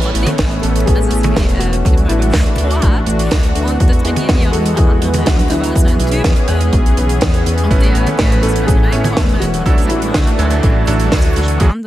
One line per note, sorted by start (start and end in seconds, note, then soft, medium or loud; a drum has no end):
0.00 0.12 A1 medium
0.00 1.83 E3 medium
0.00 1.83 A3 medium
0.00 1.83 B3 medium
0.00 1.83 C#4 medium
0.00 closed hi-hat soft
0.14 0.25 A1 loud
0.14 closed hi-hat medium
0.26 closed hi-hat medium
0.26 high tom medium
0.38 0.61 A1 medium
0.38 kick loud
0.38 snare loud
0.38 closed hi-hat medium
0.51 closed hi-hat medium
0.62 0.85 A1 medium
0.62 0.88 A4 loud
0.62 closed hi-hat medium
0.76 closed hi-hat medium
0.86 1.09 A1 loud
0.86 1.56 G#4 loud
0.86 kick loud
0.86 closed hi-hat medium
1.11 1.34 A1 medium
1.11 closed hi-hat medium
1.23 closed hi-hat medium
1.23 high tom medium
1.36 1.58 E1 medium
1.36 kick loud
1.36 snare loud
1.36 closed hi-hat medium
1.49 closed hi-hat medium
1.59 1.83 E1 medium
1.59 2.10 F#4 loud
1.59 closed hi-hat medium
1.73 closed hi-hat medium
1.85 2.07 D2 medium
1.85 11.73 E3 medium
1.85 3.78 A3 medium
1.85 3.78 D4 medium
1.85 5.71 F#4 medium
1.85 kick loud
1.85 closed hi-hat medium
1.97 closed hi-hat soft
2.08 2.31 A1 medium
2.08 3.02 E4 loud
2.08 closed hi-hat medium
2.22 closed hi-hat medium
2.34 2.45 D2 medium
2.34 kick loud
2.34 snare loud
2.34 closed hi-hat medium
2.46 closed hi-hat medium
2.58 2.80 D2 loud
2.58 closed hi-hat medium
2.71 closed hi-hat medium
2.82 3.05 A1 medium
2.82 kick loud
2.82 closed hi-hat medium
3.06 3.29 A1 loud
3.06 closed hi-hat medium
3.19 closed hi-hat medium
3.31 3.53 D2 loud
3.31 kick loud
3.31 snare loud
3.31 closed hi-hat medium
3.43 closed hi-hat medium
3.55 3.78 D2 medium
3.55 closed hi-hat medium
3.68 closed hi-hat medium
3.80 4.02 E2 medium
3.80 5.73 G#3 medium
3.80 9.62 B3 medium
3.80 kick loud
3.80 closed hi-hat medium
3.93 closed hi-hat soft
4.05 4.16 E2 loud
4.05 closed hi-hat medium
4.16 closed hi-hat medium
4.16 high tom medium
4.29 4.51 E2 medium
4.29 kick loud
4.29 snare loud
4.29 closed hi-hat medium
4.42 closed hi-hat medium
4.52 4.75 E2 medium
4.52 4.78 A4 loud
4.52 closed hi-hat medium
4.66 closed hi-hat medium
4.76 5.00 E2 loud
4.76 5.27 G#4 loud
4.76 kick loud
4.76 closed hi-hat medium
5.02 5.24 E2 medium
5.02 closed hi-hat medium
5.14 closed hi-hat medium
5.14 high tom medium
5.25 5.48 D2 medium
5.25 5.51 F#4 medium
5.25 kick loud
5.25 snare loud
5.25 closed hi-hat medium
5.39 closed hi-hat medium
5.50 5.73 D2 medium
5.50 6.93 E4 medium
5.50 closed hi-hat medium
5.64 closed hi-hat medium
5.75 5.97 E2 medium
5.75 9.62 C#4 medium
5.75 7.69 G#4 medium
5.75 kick loud
5.75 closed hi-hat medium
5.88 closed hi-hat soft
6.00 6.22 B1 medium
6.00 closed hi-hat medium
6.11 closed hi-hat medium
6.24 6.35 E2 medium
6.24 kick loud
6.24 snare loud
6.24 closed hi-hat medium
6.36 closed hi-hat medium
6.48 6.70 E2 loud
6.48 closed hi-hat medium
6.61 closed hi-hat medium
6.73 6.95 B1 medium
6.73 kick loud
6.73 closed hi-hat medium
6.86 closed hi-hat medium
6.97 7.19 B1 medium
6.97 closed hi-hat medium
7.09 closed hi-hat medium
7.21 7.44 E2 medium
7.21 kick loud
7.21 snare loud
7.21 closed hi-hat medium
7.34 closed hi-hat medium
7.46 7.68 E2 medium
7.46 closed hi-hat medium
7.58 closed hi-hat medium
7.71 7.92 A1 medium
7.71 9.64 A3 medium
7.71 8.41 A3 medium
7.71 8.41 C#4 medium
7.71 8.41 E4 medium
7.71 8.41 B4 medium
7.71 kick loud
7.71 closed hi-hat medium
7.83 closed hi-hat soft
7.95 8.06 A1 loud
7.95 closed hi-hat medium
8.07 closed hi-hat medium
8.07 high tom medium
8.19 8.41 A1 medium
8.19 kick loud
8.19 snare loud
8.19 closed hi-hat medium
8.32 closed hi-hat medium
8.42 8.66 A1 medium
8.42 8.90 A3 medium
8.42 8.90 C#4 medium
8.42 8.90 E4 medium
8.42 8.68 A4 loud
8.42 8.90 B4 medium
8.42 closed hi-hat medium
8.56 closed hi-hat medium
8.66 8.90 A1 loud
8.66 9.43 G#4 loud
8.66 kick loud
8.66 closed hi-hat medium
8.92 9.14 A1 medium
8.92 9.15 A3 medium
8.92 9.15 C#4 medium
8.92 9.15 E4 medium
8.92 9.15 C#5 medium
8.92 closed hi-hat medium
9.04 closed hi-hat medium
9.04 high tom medium
9.17 9.39 E1 medium
9.17 kick loud
9.17 snare loud
9.17 closed hi-hat medium
9.29 closed hi-hat soft
9.40 9.63 E1 medium
9.40 9.91 F#4 loud
9.40 closed hi-hat medium
9.54 closed hi-hat medium
9.65 9.88 D2 medium
9.65 9.88 F#3 medium
9.65 11.59 A3 medium
9.65 11.59 D4 medium
9.65 9.88 D4 medium
9.65 9.88 E4 medium
9.65 11.73 F#4 medium
9.65 9.88 A4 loud
9.65 kick loud
9.65 closed hi-hat medium
9.78 closed hi-hat medium
9.88 10.12 A1 medium
9.88 10.83 E4 medium
9.88 closed hi-hat medium
10.02 closed hi-hat medium
10.14 10.25 D2 medium
10.14 kick loud
10.14 snare loud
10.14 closed hi-hat medium
10.27 closed hi-hat medium
10.39 10.61 D2 loud
10.39 10.85 F#3 medium
10.39 10.85 D4 medium
10.39 10.85 E4 medium
10.39 10.85 A4 medium
10.39 closed hi-hat medium
10.50 closed hi-hat medium
10.63 10.85 A1 medium
10.63 kick loud
10.63 closed hi-hat medium
10.87 11.10 A1 loud
10.87 11.58 F#3 medium
10.87 11.58 D4 medium
10.87 11.58 E4 medium
10.87 11.58 A4 loud
10.87 closed hi-hat medium
11.00 closed hi-hat medium
11.12 11.34 D2 medium
11.12 kick loud
11.12 snare loud
11.12 closed hi-hat medium
11.24 closed hi-hat medium
11.36 11.58 D2 medium
11.36 closed hi-hat medium
11.48 closed hi-hat medium
11.60 11.73 E2 loud
11.60 11.73 F#3 medium
11.60 11.73 G#3 medium
11.60 11.73 B3 medium
11.60 11.73 E4 medium
11.60 11.73 G#4 loud
11.60 kick loud
11.60 closed hi-hat medium